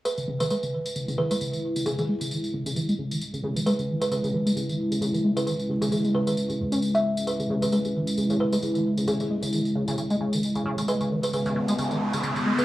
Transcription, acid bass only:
X:1
M:4/4
L:1/16
Q:"Swing 16ths" 1/4=133
K:C#m
V:1 name="Acid bass" clef=bass
z C, C, E, G, C, E, z C, C, E, G, C, E, z C, | C, E, G, C, E, z C, C, E, G, C, E, z C, C, E, | G, C, E, z C, C, E, G, C, E, z C, C, E, G, C, | E, z C, C, E, G, C, E, z C, C,, C E B, C z |
z C, C, C, G, C, E, z C, C, C, G, C, E, z C, | C, C, G, C, E, z C, C, C, G, C, E, z C, C, C, | G, C, E, z C, C, C, G, C, E, z C, C, C, G, C, |]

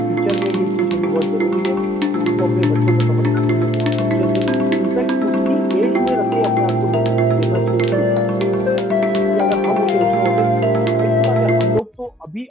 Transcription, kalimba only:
X:1
M:4/4
L:1/16
Q:1/4=122
K:Bblyd
V:1 name="Kalimba"
z F G, G G, z F G, G G, z F G, G G, z | D A, F A, z D A, F A, z D A, F A, z D | G, E G, z C G, E G, z C A, G, G, z G, E | F A, z B A, F A, z B A, F A, z B A, F |
G, z f G, G G, z f G, G G, z f G, G G, | z B A, F A, z B A, F A, z B A, F A, z |]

